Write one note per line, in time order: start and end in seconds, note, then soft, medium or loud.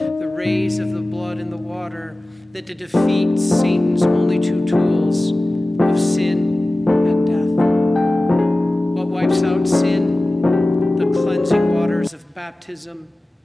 0.00 0.45 D#4 medium
0.00 2.18 D#5 medium
0.45 0.94 A#2 soft
0.45 0.94 G#3 medium
0.45 0.95 D#4 medium
2.94 3.47 F3 loud
2.94 3.47 A3 loud
2.94 3.02 B3 medium
2.94 3.48 D4 loud
2.94 3.48 G4 loud
3.02 3.51 C4 loud
3.51 3.98 F3 medium
3.51 3.99 A3 medium
3.51 3.57 B3 medium
3.51 4.00 D4 medium
3.51 4.00 F4 medium
3.59 4.02 C4 medium
4.01 4.69 F3 loud
4.01 4.69 A3 medium
4.01 4.70 C4 medium
4.01 4.70 D4 medium
4.01 4.70 A4 loud
4.73 5.74 F3 medium
4.73 5.75 A3 medium
4.73 5.75 C4 medium
4.73 5.75 D4 medium
4.73 5.76 G4 loud
5.79 6.81 F3 loud
5.79 6.82 A3 loud
5.79 6.82 C4 loud
5.79 6.82 D4 loud
5.79 6.83 G4 loud
6.87 7.54 F3 loud
6.87 7.55 A3 medium
6.87 7.55 C4 medium
6.87 7.56 D4 medium
6.87 7.56 A4 loud
7.58 8.28 F3 medium
7.58 8.30 A3 medium
7.58 8.30 C4 medium
7.58 8.31 D4 medium
7.58 8.31 A4 loud
7.58 7.92 F5 medium
7.96 8.28 G5 medium
8.29 9.15 F3 loud
8.29 9.16 A#3 medium
8.29 9.16 C#4 medium
8.29 9.16 D#4 medium
8.29 8.38 G4 medium
8.29 8.63 A#5 medium
8.39 9.20 G#4 loud
9.22 9.69 F3 medium
9.22 9.70 A#3 medium
9.22 9.70 C#4 medium
9.22 9.71 D#4 medium
9.22 9.28 F#4 medium
9.31 9.74 G4 loud
9.72 10.40 F3 medium
9.72 10.40 A#3 medium
9.72 10.41 C#4 loud
9.72 10.41 D#4 medium
9.72 10.41 G#4 loud
10.44 11.45 F3 loud
10.44 11.46 A#3 medium
10.44 11.46 C#4 medium
10.44 11.46 D#4 medium
10.44 10.53 F#4 medium
10.53 10.80 G4 loud
10.82 11.00 G4 medium
11.02 11.15 G#4 medium
11.16 11.36 C5 medium
11.38 11.71 C#5 medium
11.50 12.07 F3 loud
11.50 12.07 G#3 loud
11.50 12.07 C4 medium
11.50 12.07 D4 loud
11.50 12.07 G#4 loud